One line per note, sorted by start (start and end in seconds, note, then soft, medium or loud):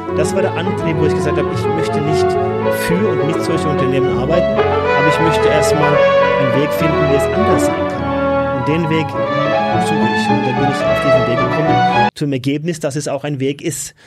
0.07 0.21 F#1 medium
0.07 0.22 F#2 medium
0.07 0.22 F#4 medium
0.07 0.14 F#4 soft
0.07 0.61 C#5 medium
0.22 0.37 G#2 medium
0.22 0.28 G#4 medium
0.22 0.37 G#4 medium
0.37 0.65 A1 medium
0.37 0.66 A2 medium
0.37 0.45 A4 medium
0.37 0.65 A4 medium
0.65 0.79 G#1 medium
0.65 0.81 G#2 medium
0.65 0.71 G#4 medium
0.65 1.21 B4 medium
0.79 0.95 E2 medium
0.79 0.85 E4 medium
0.79 0.94 E4 medium
0.93 1.22 F#1 medium
0.93 1.22 F#2 medium
0.93 1.21 F#4 medium
1.21 1.36 F1 medium
1.21 1.36 F2 medium
1.21 1.36 F4 medium
1.21 1.78 C#5 medium
1.35 1.51 F#2 medium
1.35 1.49 F#4 medium
1.35 1.51 F#4 medium
1.49 1.64 A1 medium
1.49 1.65 A2 medium
1.49 1.64 A4 medium
1.49 1.65 A4 medium
1.62 1.79 G#2 medium
1.62 1.78 G#4 medium
1.62 1.79 G#4 medium
1.77 1.93 A1 medium
1.77 1.93 A2 medium
1.77 1.92 A4 medium
1.77 1.84 A4 medium
1.77 2.37 F5 medium
1.92 2.07 G#2 medium
1.92 2.07 G#4 medium
1.92 1.99 G#4 medium
2.06 2.36 F#1 medium
2.06 2.36 F#2 medium
2.06 2.35 F#4 medium
2.06 2.36 F#4 medium
2.35 2.83 A1 medium
2.35 2.83 A2 medium
2.35 2.50 G#4 medium
2.35 2.89 C#5 medium
2.50 2.64 A4 medium
2.62 2.91 B4 medium
2.62 2.78 C#5 medium
2.90 3.39 A1 medium
2.90 3.39 A2 medium
2.90 2.96 A4 medium
2.90 4.00 C#5 medium
3.06 3.20 F#4 medium
3.19 3.33 G#4 medium
3.19 3.33 C#5 medium
3.32 3.47 E4 medium
3.47 3.94 F#1 medium
3.47 3.94 F#2 medium
3.47 4.03 F#4 medium
3.77 3.89 C#5 medium
4.02 4.49 C#2 medium
4.02 4.10 F#5 medium
4.29 4.44 C#5 medium
4.29 4.57 E5 medium
4.58 5.09 F#1 medium
4.58 5.09 F#2 medium
4.58 4.63 G#4 loud
4.58 5.12 D5 medium
4.58 4.71 F#5 medium
4.71 4.77 A4 medium
4.71 4.86 D5 medium
4.84 5.11 B4 loud
4.84 5.00 F#5 medium
5.00 5.13 D5 medium
5.11 5.67 E1 medium
5.11 5.67 E2 medium
5.11 5.39 A4 loud
5.11 5.68 E5 medium
5.11 5.27 G#5 medium
5.28 5.41 E5 medium
5.39 5.67 G#4 loud
5.39 5.55 G#5 medium
5.55 5.68 E5 medium
5.66 6.80 F#1 medium
5.66 6.80 F#2 medium
5.66 5.81 A4 loud
5.66 6.23 D5 medium
5.66 5.82 F#5 medium
5.81 5.87 B4 loud
5.81 5.97 D5 medium
5.93 6.22 C#5 loud
5.93 6.10 F#5 medium
6.09 6.24 D5 medium
6.22 6.30 B4 loud
6.22 6.37 B4 medium
6.22 6.79 D5 medium
6.36 6.51 D5 medium
6.51 6.60 D4 medium
6.51 6.66 B4 medium
6.65 6.80 D5 medium
6.78 7.36 E1 medium
6.78 7.36 E2 medium
6.78 6.94 E4 loud
6.78 7.35 E5 medium
6.78 6.92 G#5 medium
6.93 7.08 F#4 medium
6.93 7.08 E5 medium
7.07 7.17 G#4 medium
7.07 7.22 G#5 medium
7.20 7.35 E5 medium
7.33 7.95 F#1 medium
7.33 7.51 F#4 medium
7.33 7.95 D5 medium
7.33 7.48 F#5 medium
7.38 7.96 F#2 medium
7.50 7.66 D4 medium
7.50 7.65 D5 medium
7.64 7.81 E4 medium
7.64 7.80 F#5 medium
7.78 7.86 D4 medium
7.78 7.94 D5 soft
7.93 8.94 E1 medium
7.93 8.49 E2 medium
7.93 8.83 C#4 medium
7.93 8.82 C#5 medium
7.93 8.08 C#6 soft
8.09 8.24 A5 soft
8.24 8.39 C#6 soft
8.39 8.55 A5 soft
8.54 8.69 E2 medium
8.54 8.68 B5 medium
8.69 8.85 F#2 medium
8.69 8.84 G#5 soft
8.84 9.14 G#2 medium
8.84 8.99 B5 soft
8.98 9.14 G#5 medium
9.12 9.21 A1 medium
9.12 9.28 C#3 medium
9.12 9.22 A3 medium
9.12 9.22 E4 medium
9.12 9.27 C#5 medium
9.12 9.68 C#5 medium
9.27 9.44 D3 medium
9.27 9.42 D5 medium
9.41 9.51 A1 medium
9.41 9.58 E3 medium
9.41 9.52 A3 medium
9.41 9.52 E4 medium
9.41 9.57 E5 medium
9.56 9.63 G#3 medium
9.56 9.71 G#5 medium
9.70 9.79 A1 medium
9.70 9.77 F#3 medium
9.70 9.80 A3 medium
9.70 9.80 E4 medium
9.70 10.28 A4 medium
9.70 9.85 F#5 medium
9.84 10.00 G#3 medium
9.84 9.99 G#5 medium
9.97 10.08 A1 medium
9.97 10.28 A3 medium
9.97 10.08 A3 medium
9.97 10.08 E4 medium
9.97 10.26 A5 loud
10.26 10.35 B1 medium
10.26 10.33 G#3 medium
10.26 10.37 D4 medium
10.26 10.36 G#4 medium
10.26 10.41 G#5 medium
10.31 10.85 G#4 medium
10.42 10.56 G#3 medium
10.42 10.48 G#5 medium
10.55 10.63 B1 medium
10.55 10.70 F#3 medium
10.55 10.64 D4 medium
10.55 10.64 G#4 medium
10.55 10.70 F#5 medium
10.69 10.84 D3 medium
10.69 10.84 D5 medium
10.84 10.92 C#2 medium
10.84 11.39 E3 medium
10.84 10.94 C#4 medium
10.84 10.93 A4 medium
10.84 11.12 C#5 medium
10.84 11.39 E5 loud
11.11 11.19 C#2 medium
11.11 11.21 C#4 medium
11.11 11.21 A4 medium
11.37 11.47 B1 medium
11.37 11.53 D3 medium
11.37 11.49 D4 medium
11.37 11.48 F#4 medium
11.37 11.43 D5 medium
11.41 12.09 B4 medium
11.51 11.67 E3 medium
11.51 11.57 E5 medium
11.66 11.74 B1 medium
11.66 11.94 F#3 medium
11.66 11.76 D4 medium
11.66 11.75 F#4 medium
11.66 11.93 F#5 loud
11.93 12.02 B1 medium
11.93 12.08 G#3 loud
11.93 12.03 D4 medium
11.93 12.02 F#4 medium
11.93 12.07 G#5 loud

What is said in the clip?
das war der Antrieb, wo ich gesagt habe, ich möchte nicht für und mit solchen Unternehmen arbeiten, aber ich möchte erstmal einen Weg finden, wie es anders sein kann. Und den Weg suche ich. Und dann bin ich auf diesen Weg gekommen zum Ergebnis, dass es auch ein Weg ist.